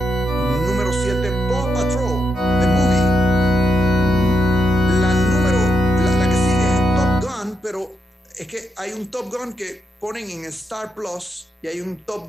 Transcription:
0.00 2.32 B1 medium
0.00 2.32 B2 medium
0.00 0.23 F#3 soft
0.00 1.60 B4 medium
0.27 0.55 B3 soft
0.27 0.55 D4 medium
0.60 1.21 B3 soft
1.27 1.60 F#3 medium
1.63 1.94 B3 soft
1.63 1.94 D4 soft
1.99 2.30 B3 soft
2.35 7.18 B1 medium
2.35 7.18 F#2 medium
2.35 7.18 F#3 medium
2.35 7.18 B3 medium
2.35 7.18 D#4 medium
2.35 7.18 F#4 medium

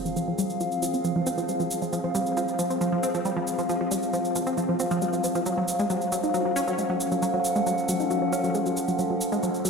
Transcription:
0.00 9.69 F3 medium
0.00 5.46 C4 medium
0.00 5.46 G#4 medium
0.00 5.46 F5 medium
0.00 sub drop medium
0.05 0.08 F3 medium
0.05 shaker soft
0.16 0.21 F3 medium
0.16 shaker soft
0.28 0.33 F3 medium
0.38 0.44 G3 medium
0.38 shaker medium
0.50 shaker soft
0.60 0.66 F3 medium
0.60 shaker soft
0.72 shaker soft
0.82 0.88 F3 medium
0.82 shaker medium
0.94 1.01 C4 medium
0.94 shaker soft
1.04 1.12 F3 medium
1.04 shaker soft
1.16 1.21 F3 medium
1.26 1.32 C4 loud
1.26 shaker medium
1.38 1.43 F3 medium
1.38 shaker soft
1.49 1.54 G3 medium
1.49 shaker soft
1.60 1.63 F3 medium
1.60 shaker soft
1.71 shaker medium
1.82 1.85 F3 medium
1.82 shaker soft
1.93 1.98 F3 medium
1.93 shaker soft
2.04 2.09 F3 medium
2.15 2.20 G3 loud
2.15 shaker medium
2.26 shaker soft
2.37 2.42 F3 medium
2.37 shaker soft
2.48 shaker soft
2.59 2.64 F3 medium
2.59 shaker medium
2.70 2.78 C4 medium
2.70 shaker soft
2.81 2.89 F3 medium
2.81 shaker soft
2.92 2.97 F3 medium
3.03 3.08 C4 medium
3.03 shaker medium
3.15 3.19 F3 medium
3.15 shaker soft
3.25 3.30 G3 medium
3.25 shaker soft
3.37 3.39 F3 medium
3.47 shaker medium
3.58 3.61 F3 medium
3.58 shaker soft
3.69 3.74 F3 medium
3.69 shaker soft
3.81 3.86 F3 medium
3.91 3.97 G3 loud
3.91 shaker medium
4.03 shaker soft
4.13 4.19 F3 medium
4.13 shaker soft
4.25 shaker soft
4.35 4.41 F3 medium
4.35 shaker medium
4.47 4.54 C4 medium
4.47 shaker soft
4.58 4.65 F3 medium
4.58 shaker soft
4.69 4.74 F3 medium
4.80 4.85 C4 medium
4.80 shaker medium
4.91 4.98 F3 loud
4.91 shaker soft
5.02 5.07 G3 medium
5.02 shaker soft
5.13 5.18 F3 medium
5.13 shaker soft
5.24 5.27 F3 medium
5.24 shaker medium
5.35 5.40 F3 loud
5.35 shaker soft
5.46 5.51 F#3 medium
5.46 9.69 C#4 medium
5.46 shaker soft
5.57 5.62 F#3 medium
5.57 9.69 F#5 medium
5.66 9.69 A4 medium
5.66 shaker medium
5.79 5.84 G#3 loud
5.79 shaker soft
5.90 5.95 F#3 medium
5.90 shaker soft
6.01 shaker soft
6.12 6.17 F#3 medium
6.12 shaker medium
6.23 6.31 D#4 medium
6.23 shaker soft
6.34 6.42 F#3 medium
6.34 shaker soft
6.45 6.50 F#3 medium
6.56 6.61 C#4 loud
6.56 shaker medium
6.67 6.72 F#3 medium
6.67 shaker soft
6.78 6.83 G#3 medium
6.78 shaker soft
6.90 6.92 F#3 medium
7.00 shaker medium
7.12 7.15 F#3 medium
7.12 shaker soft
7.22 7.27 F#3 medium
7.22 shaker soft
7.34 7.39 F#3 medium
7.44 shaker medium
7.56 7.61 G#3 loud
7.56 shaker soft
7.66 7.72 F#3 medium
7.66 shaker soft
7.78 shaker soft
7.88 7.94 F#3 medium
7.88 shaker medium
8.00 8.07 D#4 medium
8.00 shaker soft
8.11 8.18 F#3 medium
8.11 shaker soft
8.22 8.27 F#3 medium
8.33 8.38 C#4 medium
8.33 shaker medium
8.44 8.49 F#3 medium
8.44 shaker soft
8.55 8.60 G#3 medium
8.55 shaker soft
8.66 8.69 F#3 medium
8.66 shaker soft
8.77 shaker medium
8.88 8.91 F#3 medium
8.88 shaker soft
8.99 9.04 F#3 medium
8.99 riser medium
8.99 shaker soft
9.10 9.15 F#3 medium
9.21 shaker medium
9.32 9.37 G#3 loud
9.32 shaker soft
9.43 9.48 F#3 medium
9.43 shaker soft
9.54 shaker soft
9.65 9.69 F#3 medium
9.65 shaker medium

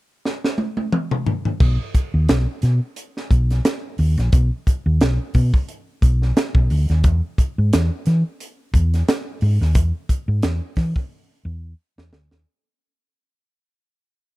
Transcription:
0.25 snare medium
0.44 snare medium
0.58 high tom medium
0.77 high tom medium
0.92 mid tom loud
1.11 mid tom medium
1.26 floor tom loud
1.45 floor tom medium
1.60 1.76 B1 loud
1.60 kick loud
1.60 crash medium
1.95 kick medium
1.95 closed hi-hat medium
2.14 2.26 D#2 medium
2.29 2.45 B1 loud
2.29 snare loud
2.29 closed hi-hat medium
2.62 2.79 B2 loud
2.62 snare soft
2.62 closed hi-hat medium
2.96 closed hi-hat medium
3.17 snare soft
3.31 3.59 B1 medium
3.31 kick medium
3.31 closed hi-hat medium
3.51 snare soft
3.51 closed hi-hat soft
3.65 snare loud
3.65 closed hi-hat loud
3.98 4.15 D#2 medium
3.98 open hi-hat medium
4.18 4.30 A#1 medium
4.18 snare soft
4.18 closed hi-hat medium
4.32 4.48 B1 loud
4.32 kick loud
4.32 closed hi-hat medium
4.67 kick medium
4.67 closed hi-hat medium
4.86 4.98 D#2 medium
5.01 5.17 B1 medium
5.01 snare loud
5.01 closed hi-hat medium
5.34 5.51 B2 loud
5.34 kick medium
5.34 open hi-hat medium
5.54 kick medium
5.69 closed hi-hat medium
6.02 6.30 B1 loud
6.02 kick medium
6.02 closed hi-hat medium
6.22 snare soft
6.37 snare loud
6.37 closed hi-hat medium
6.55 6.67 B1 medium
6.55 kick loud
6.70 6.86 D2 medium
6.70 open hi-hat medium
6.89 7.04 D#2 medium
6.89 snare soft
6.89 closed hi-hat soft
7.04 7.20 E2 loud
7.04 kick loud
7.04 closed hi-hat medium
7.38 kick medium
7.38 closed hi-hat medium
7.58 7.70 G#2 medium
7.73 7.89 E2 medium
7.73 snare loud
7.73 closed hi-hat loud
8.06 8.22 E3 loud
8.06 snare soft
8.06 closed hi-hat medium
8.40 closed hi-hat medium
8.73 9.01 E2 medium
8.73 kick medium
8.73 closed hi-hat medium
8.94 snare soft
8.94 closed hi-hat medium
9.08 snare loud
9.08 closed hi-hat medium
9.41 9.57 G#2 medium
9.41 open hi-hat medium
9.61 9.75 D#2 medium
9.61 snare soft
9.75 9.91 E2 loud
9.75 kick loud
9.75 closed hi-hat medium
10.09 kick medium
10.09 closed hi-hat medium
10.28 10.40 G#2 medium
10.43 10.59 E2 medium
10.43 snare loud
10.43 closed hi-hat medium
10.76 10.92 E3 medium
10.76 kick loud
10.76 snare soft
10.76 open hi-hat medium
10.96 kick medium
11.45 11.72 E2 medium
11.98 12.10 E2 medium
11.98 snare medium
12.12 12.28 D2 medium
12.12 snare loud
12.31 snare medium

